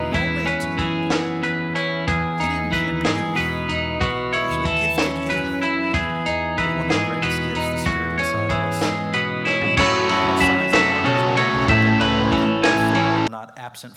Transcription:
Already playing: E2 B2 E3 G#3 D#4 B4
0.12 E2 E4, kick, closed hi-hat
0.46 C#4 B4, closed hi-hat
0.62 F#2
0.78 E3 G#4, kick, closed hi-hat
1.10 B3, snare, closed hi-hat
1.42 E2 B4, closed hi-hat
1.75 C#4 E4, closed hi-hat
2.07 E2 G#4, kick, closed hi-hat
2.40 E2 D#4, closed hi-hat
2.71 E3 B4, kick, closed hi-hat
2.89 D#2
3.04 G#2 G#3 G#4, snare, closed hi-hat
3.35 E2 B2 B4, closed hi-hat
3.68 E2 D#4, closed hi-hat
4.00 B1 B2 F#4, kick, closed hi-hat
4.33 E4 C#5, closed hi-hat
4.49 D#2
4.65 E3 A4, kick, closed hi-hat
4.97 C#4, snare, closed hi-hat
5.30 F#2 B4, closed hi-hat
5.62 E4, closed hi-hat
5.94 E2 G#4, kick, closed hi-hat
6.26 E2 D#4, closed hi-hat
6.58 E3 B4, kick, closed hi-hat
6.74 D#2
6.90 G#2 G#3 G#4, snare, closed hi-hat
7.22 E2 B2 B4, closed hi-hat
7.53 E2 D#4, closed hi-hat
7.86 E2 F#4, kick, closed hi-hat
8.18 C#4 C#5, closed hi-hat
8.33 G#2
8.49 E3 G#4, kick, closed hi-hat
8.81 G#3, snare, closed hi-hat
9.13 B2 B4, closed hi-hat
9.45 C#4 E4, snare
9.61 floor tom
9.77 F#2 F#3 A3 C#4 E4 F#4 A4 C#5, kick, crash
10.09 F#3 C#4 E4 F#4 A4, ride
10.24 F#2
10.40 F#3 C#4 E5, kick, ride
10.72 F#2 F#3 A3 C#4 F#4 A4 E5, snare, ride
11.03 B2 C#3 F#3 C#4 F#4 A4, ride
11.36 F#3 A3 C#4 F#4 A4 C#5, ride
11.52 B1
11.68 A1 A2 A3 C#4 E4 A4 E5, kick, ride
11.98 C#2 A3 C#4 E4 A4 B4, ride
12.31 A1 E3 C#4 A4, kick, ride
12.63 A3 C#4 E4 A4 G#5, snare, ride
12.77 A1
12.95 E3 A3 C#4 E4 A4, ride

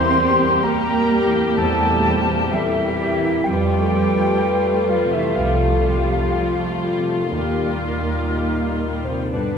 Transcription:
Already playing: E2 G3 A#3 C4 E4 G4 C5 C6
0.01 A#3
0.19 G3 G4
0.32 C4
0.42 A#3
0.63 G3 A#3 G4 A#4 A#5
0.88 A#3
0.95 A#3
1.11 G3 G4
1.26 E3
1.36 A#3
1.57 E2 G3 A3 A4 C5 A5
1.82 A#3
1.89 A#2
2.06 G3 C5
2.20 C4
2.29 A#3
2.51 E3 G3 E4 G4 A4 E5
2.77 A#3
2.85 A#3
3.00 G3 G4
3.16 E3
3.23 A#3
3.44 F2 G3 G5
3.48 F2 G3 F4 G4 B4
3.72 A3
3.80 A3
3.95 G3
4.10 F4
4.19 A3
4.41 G3 G4
4.65 A3
4.74 A3
4.89 F3 G3 F4 F5
5.05 C3
5.12 A3 E4 E5
5.16 E3
5.35 C2 F3 G3 A3 F4 F5
5.42 A4
5.63 A3
5.68 C3
5.87 G3 G4
6.00 F4
6.10 A3
6.32 G3 G4
6.38 F4
6.59 A3
6.65 A3
6.83 G3
6.98 C3
7.07 A3
7.32 D#2 A#2 D#3 G3 A#3 G4 A#4
7.57 G3
7.65 G3
7.82 G3 D#4
7.98 F4
8.06 G3
8.30 G3 G4
8.57 G3
8.64 G3
8.83 G3
8.99 A#2
9.05 C3 C4 C5
9.09 G3
9.32 G2 B2 D3 G3 B3 D4 B4
9.37 D4

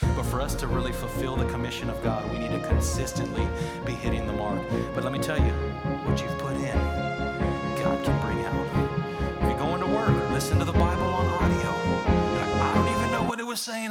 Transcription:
0.01 A#1 A#2 F3 A#3 C#4 F4 A#4 F5, taiko, sub drop
0.24 A#1 G#2 A#2 F3 C#4 F4 G#4
0.46 A#1 A#2 F3 A#3 C#4 A#4
0.67 A#1 A#2 C3 F3 A#3 C5, taiko
0.92 C#3 C5
1.14 A#1 A#2 F3 A#3 C#4
1.35 A#1 A#2 F3 A#3 A#4, taiko
1.57 A#1 A#2 F3 C#4 F4
1.80 A#1 A#2 C#3 F3 A#3 C#4 C#5
2.03 A#1 A#2 D#3 F3 A#3 D#5
2.25 A#1 A#2 F3 C#4 F4
2.48 A#1 A#2 F3 A#3 C#4
2.70 A#1 A#2 C#3 F3 A#3 C#5, taiko
2.92 A#1 A#2 C#3 F3 C#4 F4 C5
3.14 A#1 A#2 F3 A#3 C#4, taiko mid
3.37 A#1 A#2 F3 A#3 A#4, taiko
3.61 taiko mid
3.81 A#1 A#2 C#3 F3 A#3 C#4 C#5
4.04 A#1 A#2 C#3 F3 A#3 C#5, taiko
4.25 A#1 A#2 C#3 F3 C#4 F4 C5
4.48 A#1 A#2 F3 A#3 C#4
4.70 A#1 A#2 C#3 F3 A#3 C#5
4.93 A#1 A#2 F3 C#4 F4
5.14 A#1 A#2 F3 A#3 C#4, taiko mid
5.38 C#2 G#2 C#3 F3 G#3 F4 G#4 C#5 F5, taiko
5.61 C#2 C#3 F3 C#4 F4
5.83 C#2 C#3 F3 G#3 C#4, taiko mid
6.06 C#2 C#3 F3 G#3 C#5, taiko
6.30 taiko mid
6.51 C#2 C#3 F3 G#3 C#4
6.72 C#2 C#3 F3 G#3 F5, taiko
6.96 C#2 C#3 F3 C#4 F4
7.18 C#2 C#3 F3 G#3 C#4
7.40 C#2 C#3 F3 G#3 C#5
7.62 C#2 C#3 F3 C#4 F4
7.84 C#2 C#3 F3 G#3 C#4, taiko mid
8.05 C#2 A#2 C#3 F3 G#3 A#4, taiko
8.28 C#2 C#3 F3 C#4 F4
8.50 C#2 C#3 F3 G#3 C#4, taiko mid
8.74 C#2 G#2 C#3 F3 G#3 G#4, taiko
8.97 taiko mid
9.18 C#2 C#3 F3 G#3 C#4
9.40 C#2 G#2 C#3 F3 G#3 G#4, taiko
9.63 C#2 C#3 F3 C#4 F4
9.85 C#2 C#3 F3 G#3 C#4
10.07 C#2 C#3 F3 G#3, taiko low-mid
10.29 C#2 C#3 F3 C#4 F4, taiko high
10.52 C#2 C#3 F3 G#3 C#4, taiko low
10.74 F1 F2 C3 F3 G#3 F4 G#4 C5 F5, taiko
10.95 F1 F2 F3 G#3 C4 F4
11.18 F1 F2 F3 G#3 C4, taiko mid
11.40 F1 F2 A#2 F3 G#3 A#4, taiko
11.63 taiko mid
11.84 F1 F2 F3 G#3 C4
12.05 F1 F2 G#2 F3 G#3 G#4, taiko
12.29 F1 F2 F3 G#3 C4 F4
12.51 F1 F2 F3 G#3 C4
12.74 F1 F2 C3 F3 G#3 C5
12.96 F1 F2 F3 G#3 C4 F4
13.17 F1 F2 F3 G#3 C4, taiko mid

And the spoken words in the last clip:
But for us to really fulfill the commission of God, we need to consistently be hitting the mark. But let me tell you, what you've put in, God can bring out. If you're going to work, listen to the Bible on audio. You're like, I don't even know what it was saying.